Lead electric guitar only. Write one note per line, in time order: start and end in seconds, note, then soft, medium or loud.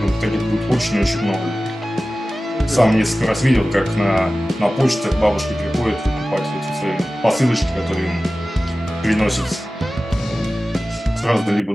0.00 0.69 C#5 loud
0.72 1.11 E5 medium
1.15 1.74 F#5 loud
1.83 1.98 G#5 loud
1.99 2.31 G#5 medium
2.31 2.89 E5 medium
4.81 5.71 D5 medium
5.75 6.18 F#5 medium
6.18 6.97 G#5 loud
7.02 7.30 F#5 loud
7.33 9.48 E5 medium
9.82 10.76 C#5 medium
10.76 11.15 E5 medium
11.16 11.60 F#5 loud